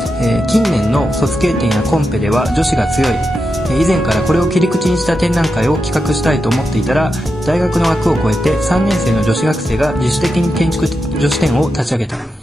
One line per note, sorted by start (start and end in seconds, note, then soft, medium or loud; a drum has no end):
0.00 2.41 C#3 medium
0.00 0.92 A3 medium
0.00 2.41 A3 medium
0.00 2.41 B3 medium
0.00 0.92 C#4 medium
0.00 0.93 E4 medium
0.00 0.93 G#4 medium
0.00 2.41 G#4 medium
0.00 0.94 B4 medium
0.05 1.22 E5 loud
0.05 kick loud
0.05 open hi-hat medium
0.05 cabasa medium
0.23 cabasa soft
0.35 1.84 C#2 medium
0.53 open hi-hat medium
0.53 cabasa medium
0.66 clap medium
0.66 open hi-hat medium
0.66 cabasa medium
0.83 cabasa soft
0.94 1.52 A3 medium
0.94 1.52 C#4 medium
0.94 1.52 E4 medium
0.94 1.52 G#4 medium
0.94 1.53 B4 medium
0.94 kick loud
1.12 open hi-hat medium
1.12 cabasa medium
1.25 2.12 C#5 medium
1.25 kick loud
1.25 open hi-hat medium
1.25 cabasa medium
1.42 cabasa medium
1.53 2.43 A3 medium
1.53 2.43 C#4 medium
1.53 2.44 E4 medium
1.53 2.44 G#4 medium
1.58 2.45 B4 medium
1.72 clap medium
1.72 open hi-hat medium
1.72 cabasa medium
1.85 2.38 C#2 loud
1.85 open hi-hat medium
1.85 cabasa medium
2.03 cabasa medium
2.32 open hi-hat medium
2.32 cabasa medium
2.45 3.88 E1 loud
2.45 7.22 D3 medium
2.45 7.21 G#3 medium
2.45 7.21 F#4 medium
2.45 4.83 C#5 medium
2.45 3.39 F#5 loud
2.45 kick loud
2.45 open hi-hat medium
2.45 cabasa medium
2.63 cabasa soft
2.93 open hi-hat medium
2.93 cabasa medium
3.04 clap medium
3.04 open hi-hat medium
3.04 cabasa medium
3.23 cabasa medium
3.34 3.92 G#3 medium
3.34 3.92 D4 medium
3.34 3.92 E4 medium
3.34 3.92 F#4 medium
3.34 3.93 C#5 medium
3.34 3.69 E5 loud
3.34 kick loud
3.52 open hi-hat medium
3.52 cabasa medium
3.65 4.51 C#5 loud
3.65 kick loud
3.65 open hi-hat medium
3.65 cabasa medium
3.82 cabasa medium
3.94 4.48 E1 loud
3.94 5.71 G#3 medium
3.94 5.72 D4 medium
3.94 5.72 E4 medium
3.94 5.73 F#4 medium
3.94 5.73 C#5 medium
4.12 clap medium
4.12 open hi-hat medium
4.12 cabasa medium
4.25 open hi-hat medium
4.25 cabasa medium
4.42 cabasa soft
4.51 4.59 C#5 medium
4.58 5.46 B4 loud
4.72 open hi-hat medium
4.72 cabasa medium
4.85 7.23 D4 medium
4.85 kick loud
4.85 open hi-hat medium
4.85 cabasa medium
5.03 cabasa soft
5.15 6.65 G#1 medium
5.15 kick medium
5.32 open hi-hat medium
5.32 cabasa medium
5.45 5.79 B4 loud
5.45 clap medium
5.45 open hi-hat medium
5.45 cabasa medium
5.63 cabasa medium
5.75 6.32 G#3 medium
5.75 6.32 D4 medium
5.75 6.32 E4 medium
5.75 6.33 F#4 medium
5.75 6.96 G#4 medium
5.75 6.33 C#5 loud
5.75 kick loud
5.92 open hi-hat medium
5.92 cabasa medium
6.05 kick loud
6.05 open hi-hat medium
6.05 cabasa medium
6.23 cabasa medium
6.51 clap medium
6.51 open hi-hat medium
6.51 cabasa medium
6.65 7.18 B1 medium
6.65 open hi-hat medium
6.65 cabasa medium
6.83 cabasa medium
7.13 open hi-hat medium
7.13 cabasa medium
7.25 8.68 A1 medium
7.25 11.78 C#3 medium
7.25 11.78 A3 medium
7.25 11.78 B3 medium
7.25 8.18 A4 medium
7.25 9.63 G#5 medium
7.25 kick loud
7.25 open hi-hat medium
7.25 cabasa medium
7.42 cabasa medium
7.71 open hi-hat medium
7.71 cabasa medium
7.85 clap medium
7.85 open hi-hat medium
7.85 cabasa medium
8.03 cabasa medium
8.15 8.72 A3 medium
8.15 8.72 C#4 medium
8.15 8.72 E4 medium
8.15 8.73 G#4 medium
8.15 8.47 B4 loud
8.15 8.73 B4 loud
8.15 kick loud
8.32 open hi-hat medium
8.32 cabasa medium
8.45 9.35 C#5 loud
8.45 kick loud
8.45 open hi-hat medium
8.45 cabasa medium
8.63 cabasa medium
8.74 9.28 A1 loud
8.74 10.52 A3 medium
8.74 10.52 C#4 medium
8.74 10.52 E4 medium
8.74 10.53 B4 medium
8.74 10.53 G#5 medium
8.91 clap medium
8.91 open hi-hat medium
8.91 cabasa medium
9.05 open hi-hat medium
9.05 cabasa medium
9.23 cabasa medium
9.37 9.50 A4 medium
9.52 open hi-hat medium
9.52 cabasa medium
9.65 10.82 A4 medium
9.65 kick loud
9.65 open hi-hat medium
9.65 cabasa medium
9.83 cabasa soft
9.95 11.45 C#2 medium
10.12 open hi-hat medium
10.12 cabasa medium
10.25 clap medium
10.25 open hi-hat medium
10.25 cabasa medium
10.43 cabasa soft
10.54 11.12 A3 medium
10.54 11.12 C#4 medium
10.54 11.12 E4 medium
10.54 11.13 B4 medium
10.54 11.12 G#5 medium
10.54 kick loud
10.71 open hi-hat medium
10.71 cabasa medium
10.85 kick loud
10.85 open hi-hat medium
10.85 cabasa medium
11.02 cabasa medium
11.13 11.78 A3 medium
11.13 11.78 C#4 medium
11.13 11.78 E4 medium
11.13 11.78 G#4 medium
11.17 11.78 B4 medium
11.32 clap medium
11.32 open hi-hat medium
11.32 cabasa medium
11.45 11.78 C#2 medium
11.45 open hi-hat medium
11.45 cabasa medium
11.62 cabasa soft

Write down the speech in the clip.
えー近年の卒経典やコンペでは女子が強い。えー以前からこれを切り口にした展覧会を企画したいと思っていたら 大学の枠を超えて3年生の女子学生が自主的に建築女子展を立ち上げた。